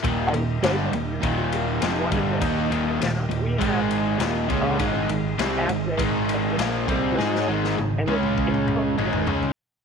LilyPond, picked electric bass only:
\new Staff \with { instrumentName = "Picked electric bass" } { \clef bass \time 4/4 \key ees \major \tempo 4 = 101 ees,,8 ees,,8 g,,8 ees,,8 ees,,4 f,,8 g,,8 | ees,8 ees,,8 ees,,8 ees,,8 aes,,4 ees,,8 des,8 | aes,,8 aes,,8 c,8 aes,,8 aes,,4 bes,,8 c,8 | aes,8 aes,,8 aes,,8 des,4. aes,,8 des,8 | }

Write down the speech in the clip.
I would say that if you're using one a day, and, and uh, we have um, assays of this material, and it, it comes in